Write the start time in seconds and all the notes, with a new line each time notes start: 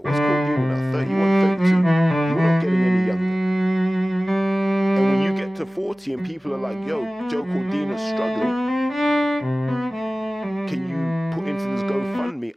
0.05 D3
0.56 C3
1.07 G3
1.58 F#3
1.85 E3
2.11 D3
2.37 E3
2.64 F#3
3.19 F#3
4.28 G3
6.17 F#3
6.42 G3
6.94 A3
7.20 B3
7.44 F#3
7.68 G3
7.92 A3
8.42 B3
8.68 C4
8.92 D4
9.43 C3
9.68 B3
9.93 A3
10.43 G3
10.67 F#3
10.91 E3
11.40 G3
12.14 B3